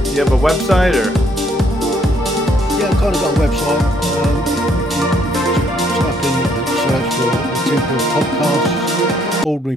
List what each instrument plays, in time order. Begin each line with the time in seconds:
Already playing: string section D3 G3 A#3 G4
0.05 synth pluck D4, supersaw synth G4, open hi-hat, shaker
0.16 synth pluck G4, supersaw synth G4, closed hi-hat, shaker
0.27 synth pluck D4, supersaw synth A#4 D5, kick, closed hi-hat, shaker
0.38 synth pluck A#3, supersaw synth G4, closed hi-hat, shaker
0.49 synth pluck G3, supersaw synth G4, open hi-hat, shaker
0.60 synth pluck A#3, supersaw synth G4, closed hi-hat, shaker
0.71 synth pluck A#3, supersaw synth G4 A#4, kick, closed hi-hat, shaker
0.82 synth pluck G4, supersaw synth G4, closed hi-hat, shaker
0.93 synth pluck D4, supersaw synth G4, open hi-hat, shaker
1.04 synth pluck A#3, supersaw synth G4, closed hi-hat, shaker
1.15 synth pluck G3, supersaw synth G4 A#4, kick, closed hi-hat, shaker
1.26 synth pluck A#3, supersaw synth G4, closed hi-hat, shaker
1.37 synth pluck D4, supersaw synth G4, open hi-hat, shaker
1.48 synth pluck G4, supersaw synth G4 A#4, closed hi-hat, shaker
1.59 synth pluck G3, supersaw synth G4, string section A4, kick, closed hi-hat, shaker
1.70 synth pluck A#3, supersaw synth G4, closed hi-hat, shaker
1.81 synth pluck D4, supersaw synth F4 A4, open hi-hat, shaker
1.93 supersaw synth G4, synth pluck G4, closed hi-hat, shaker
2.04 synth pluck D4, supersaw synth G4, kick, closed hi-hat, shaker
2.15 synth pluck A#3, supersaw synth A#4 D5, closed hi-hat, shaker
2.26 synth pluck G3, supersaw synth G4, open hi-hat, shaker
2.37 synth pluck A#3, supersaw synth G4, closed hi-hat, shaker
2.47 synth pluck A#3, supersaw synth A4 C5, kick, closed hi-hat, shaker
2.59 supersaw synth G4, synth pluck G4, open hi-hat, shaker
2.70 synth pluck D4, supersaw synth G4, open hi-hat, shaker
2.81 synth pluck A#3, supersaw synth G4, closed hi-hat, shaker
2.92 synth pluck G3, supersaw synth A#4 D5, kick, closed hi-hat, shaker
3.03 synth pluck A#3, supersaw synth G4, closed hi-hat, shaker
3.14 synth pluck D4, supersaw synth A#4 D5, open hi-hat, shaker
3.25 supersaw synth G4, synth pluck G4, closed hi-hat, shaker
3.36 string section F2 F3 F4, synth pluck F3, supersaw synth D5 F5, kick, closed hi-hat, shaker
3.47 synth pluck A#3, supersaw synth A#4, closed hi-hat, shaker
3.58 synth pluck D4, supersaw synth A#4, open hi-hat, shaker
3.69 synth pluck F4, supersaw synth A#4, closed hi-hat, shaker
3.80 synth pluck D4, supersaw synth D5 F5, kick, closed hi-hat, shaker
3.91 synth pluck A#3, supersaw synth A#4, closed hi-hat, shaker
4.02 synth pluck F3, supersaw synth A#4, open hi-hat, shaker
4.13 synth pluck A#3, supersaw synth A#4, closed hi-hat, shaker
4.24 synth pluck A#3, supersaw synth A#4 D5, kick, closed hi-hat, shaker
4.35 synth pluck F4, supersaw synth A#4, closed hi-hat, shaker
4.46 synth pluck D4, supersaw synth A#4, open hi-hat, shaker
4.57 synth pluck A#3, supersaw synth A#4, closed hi-hat, shaker
4.68 synth pluck F3, supersaw synth A#4 D5, kick, closed hi-hat, shaker
4.79 synth pluck A#3, supersaw synth A#4, closed hi-hat, shaker
4.90 synth pluck D4, supersaw synth A#4, open hi-hat, shaker
5.01 synth pluck F4, supersaw synth A#4 D5, closed hi-hat, shaker
5.12 synth pluck F3, string section C4, supersaw synth A#4, kick, closed hi-hat, shaker
5.24 synth pluck A#3, supersaw synth A#4, closed hi-hat, shaker
5.34 synth pluck D4, supersaw synth A4 C5, open hi-hat, shaker
5.45 synth pluck F4, supersaw synth A#4, closed hi-hat, shaker
5.56 synth pluck D4, supersaw synth A#4, kick, closed hi-hat, shaker
5.67 synth pluck A#3, supersaw synth D5 F5, closed hi-hat, shaker
5.79 synth pluck F3, supersaw synth A#4, open hi-hat, shaker
5.90 synth pluck A#3, supersaw synth A#4, closed hi-hat, shaker
6.01 synth pluck A#3, supersaw synth A#4 D5, kick, closed hi-hat, shaker
6.12 synth pluck F4, supersaw synth A#4, open hi-hat, shaker
6.23 synth pluck F4, supersaw synth A#4, open hi-hat, shaker
6.34 synth pluck F3, supersaw synth A#4, closed hi-hat, shaker
6.45 synth pluck A#4, supersaw synth A#4 D5, kick, closed hi-hat, shaker
6.56 synth pluck F4, supersaw synth A#4, closed hi-hat, shaker
6.66 synth pluck D4, supersaw synth D4 A#4, open hi-hat, shaker
6.78 supersaw synth A#4, synth pluck D5, closed hi-hat, shaker
6.89 string section D#3 F3 A#3, synth pluck F3, supersaw synth D#5 G5, kick, closed hi-hat, riser, shaker
7.00 synth pluck A#3, supersaw synth A#4, closed hi-hat, shaker
7.11 synth pluck D#4, supersaw synth A#4, open hi-hat, shaker
7.22 synth pluck F4, supersaw synth A#4, closed hi-hat, shaker
7.33 synth pluck D#4, supersaw synth D#5 G5, kick, closed hi-hat, shaker
7.44 synth pluck A#3, supersaw synth A#4, closed hi-hat, high conga, shaker
7.55 synth pluck F3, supersaw synth A#4, open hi-hat, shaker
7.66 synth pluck D#4, supersaw synth A#4, closed hi-hat, high conga, shaker
7.77 synth pluck F3, supersaw synth D#5 G5, kick, closed hi-hat, shaker
7.88 synth pluck A#3, supersaw synth A#4, closed hi-hat, shaker
7.99 synth pluck D#4, supersaw synth A#4, open hi-hat, shaker
8.10 synth pluck F4, supersaw synth A#4, closed hi-hat, shaker
8.21 synth pluck D#4, supersaw synth D#5 G5, kick, closed hi-hat, shaker
8.32 synth pluck A#3, supersaw synth A#4, closed hi-hat, high conga, shaker
8.43 synth pluck F3, supersaw synth A#4, open hi-hat, shaker
8.54 synth pluck D#4, supersaw synth A#4, closed hi-hat, shaker
8.65 synth pluck F3, supersaw synth D#5 G5, kick, closed hi-hat, shaker
8.77 synth pluck A#3, supersaw synth A#4, closed hi-hat, shaker
8.87 synth pluck D#4, supersaw synth A#4, open hi-hat, shaker
8.99 synth pluck F4, supersaw synth A#4, closed hi-hat, shaker
9.09 synth pluck D#4, supersaw synth D#5 G5, kick, closed hi-hat, shaker
9.21 synth pluck A#3, supersaw synth A#4, closed hi-hat, shaker
9.32 synth pluck F3, supersaw synth A#4, open hi-hat, shaker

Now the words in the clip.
You have a website or? Yeah, I've kind of got a website. Um, if if you if you just type in a search for the Tim Heale podcasts, ordinary